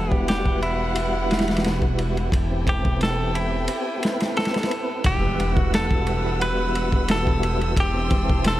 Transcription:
Already playing: detuned saw bass E1, tonewheel organ G3 B3 E4 F#4, violin section G3 E4 B4 F#5, clean electric guitar A4
0.12 clean electric guitar G4, kick
0.28 clean electric guitar G4, snare, ride
0.41 tonewheel organ G3 B3
0.46 tonewheel organ E4, kick
0.50 tonewheel organ F#4
0.62 clean electric guitar E4, ride
0.95 ride
1.31 snare, ride
1.39 snare, ride
1.48 snare, ride
1.56 snare, ride
1.64 snare, ride
1.82 kick
1.98 ride
2.17 ride
2.31 detuned saw bass E1, violin section A4 G5, kick, ride
2.48 tonewheel organ B3 C4 E4
2.52 tonewheel organ G4
2.67 clean electric guitar G4, kick, ride
2.85 kick
3.01 clean electric guitar A4, snare, ride
3.13 tonewheel organ B3 C4
3.19 tonewheel organ E4 G4
3.35 clean electric guitar E4, ride
3.68 ride
3.98 tonewheel organ B3 C4
4.03 tonewheel organ E4 B4, snare, ride
4.20 snare, ride
4.37 clean electric guitar A4, snare, ride
4.45 snare, ride
4.54 snare, ride
4.63 snare, ride
4.71 ride
5.04 detuned saw bass E1, clean electric guitar G4, violin section B4 F#5 E6, kick, ride, impact
5.20 tonewheel organ G3 B3 E4
5.25 tonewheel organ F#5
5.40 ride
5.55 clean electric guitar F#4, kick
5.74 clean electric guitar A4, snare, ride
5.86 tonewheel organ G3 B3
5.91 tonewheel organ E4, kick
5.95 tonewheel organ F#4
6.07 ride
6.41 clean electric guitar B4, ride
6.75 ride
6.92 kick
7.08 clean electric guitar A4, snare, ride
7.27 kick
7.43 ride
7.61 ride
7.77 detuned saw bass E1, clean electric guitar G4, violin section A5 C6, kick, ride
7.93 tonewheel organ B3 C4 E4
7.98 tonewheel organ G4
8.10 kick, ride
8.29 kick
8.44 clean electric guitar A4, snare, ride

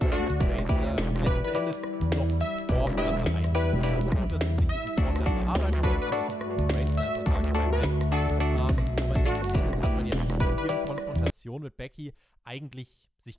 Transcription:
Already playing: analog synth pad A3 F#4 D5
0.01 wobble bass D2, clav D4 F#4 A4 E5, kick, closed hi-hat
0.12 clav D4 F#4 A4 D5, digital synth lead F#4, open hi-hat
0.30 fingered electric bass D2, closed hi-hat
0.40 wobble bass E1, analog synth pad G3 E4, clav E4 G4 B4 D5, kick, closed hi-hat
0.58 cross-stick, closed hi-hat
0.69 wobble bass D2, clav E4 G4 B4 D5, kick
0.98 wobble bass E1, snare, closed hi-hat
1.16 cross-stick, closed hi-hat
1.26 clav E4 G4 B4 D5, digital synth lead B4, kick, open hi-hat
1.44 digital synth lead B4
1.55 clav E4 G4 B4 D5, closed hi-hat
1.73 closed hi-hat
1.83 cross-stick
2.01 fingered electric bass E2, closed hi-hat
2.12 snare, closed hi-hat
2.30 closed hi-hat
2.41 digital synth lead E5, open hi-hat
2.59 closed hi-hat
2.69 wobble bass E1, clav E4 G4 B4 D5, analog synth pad E5, kick, closed hi-hat
2.87 cross-stick, closed hi-hat
2.97 clav E4 G4 B4 D5, digital synth lead E5
3.26 fingered electric bass E2, snare, closed hi-hat
3.44 cross-stick, closed hi-hat
3.55 clav E4 G4 B4 D5, digital synth lead B4, open hi-hat
3.73 wobble bass E1
3.83 clav E4 G4 B4 D5, closed hi-hat
4.01 closed hi-hat
4.12 wobble bass B1, kick, cross-stick
4.30 fingered electric bass E2, closed hi-hat
4.41 snare, closed hi-hat
4.58 kick, closed hi-hat
4.69 digital synth lead E5, open hi-hat
4.87 closed hi-hat
4.97 wobble bass D2, analog synth pad A3 F#4 D5, clav D4 F#4 A4 D5, kick, closed hi-hat
5.16 cross-stick, closed hi-hat
5.26 wobble bass B1, clav D4 F#4 A4 D5, kick
5.55 wobble bass D2, snare, closed hi-hat
5.73 cross-stick, closed hi-hat
5.83 clav D4 F#4 A4 D5, digital synth lead B4, kick, open hi-hat
6.02 digital synth lead B4
6.12 clav D4 F#4 A4 D5, closed hi-hat
6.30 closed hi-hat
6.41 cross-stick
6.58 fingered electric bass D2, closed hi-hat
6.69 snare, closed hi-hat
6.74 closed hi-hat
6.78 closed hi-hat
6.83 closed hi-hat
6.87 closed hi-hat
6.90 closed hi-hat
6.92 closed hi-hat
6.95 digital synth lead E5, closed hi-hat, open hi-hat
7.15 closed hi-hat
7.26 wobble bass D2, clav D4 F#4 A4 D5, analog synth pad E5, kick, closed hi-hat
7.35 cross-stick
7.44 closed hi-hat
7.54 clav D4 F#4 A4 D5
7.73 digital synth lead B4
7.83 fingered electric bass D2, snare, closed hi-hat
8.01 cross-stick, closed hi-hat
8.12 clav D4 F#4 A4 D5, digital synth lead A4, open hi-hat
8.30 fingered electric bass D2, closed hi-hat
8.40 clav D4 F#4 A4 D5, closed hi-hat
8.58 closed hi-hat
8.69 fingered electric bass B1, kick, snare
8.78 cross-stick
8.87 closed hi-hat
8.98 snare, closed hi-hat
9.15 clav D4 F#4 A4 E5, kick, closed hi-hat
9.25 clav D4 F#4 A4 D5, digital synth lead F#4
9.35 closed hi-hat
9.44 closed hi-hat
9.50 closed hi-hat
9.54 wobble bass E1, analog synth pad G3 E4 D5, clav E4 G4 B4 D5, kick, closed hi-hat
9.73 cross-stick
9.83 wobble bass D2, clav E4 G4 B4 D5, kick
10.12 wobble bass E1, snare, closed hi-hat
10.30 cross-stick, closed hi-hat
10.40 clav E4 G4 B4 D5, digital synth lead B4, kick, open hi-hat
10.58 digital synth lead B4
10.69 clav E4 G4 B4 D5, closed hi-hat
10.87 closed hi-hat
10.98 cross-stick
11.15 fingered electric bass E2, closed hi-hat
11.26 snare, closed hi-hat

